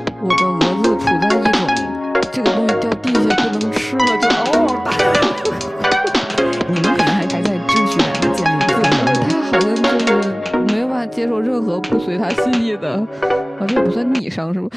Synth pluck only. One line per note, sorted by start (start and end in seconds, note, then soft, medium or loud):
0.30 0.35 C#6 medium
0.38 0.48 C#6 medium
1.07 1.17 G#5 medium
1.22 1.27 G#5 medium
1.45 1.64 G#5 medium
1.69 2.32 G#5 medium
3.30 3.48 F#5 medium
4.00 4.04 B5 medium
4.07 4.17 B5 medium
4.23 4.41 F#5 medium
5.15 5.78 D5 medium
5.92 6.38 G5 medium
7.00 7.18 G#5 medium
7.69 7.74 C#6 medium
7.76 7.86 C#6 medium
8.46 8.55 G#5 medium
8.61 8.66 G#5 medium
8.84 9.02 G#5 medium
9.07 9.70 G#5 medium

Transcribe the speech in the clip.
我的蛾子处在一种这个东西掉地下不能吃了就嗷嗷大哭，你们可能还还在秩序感的建立过程当中。就是他好像就是没有办法接受任何不随他心意的。啊，这也不算逆商是吧？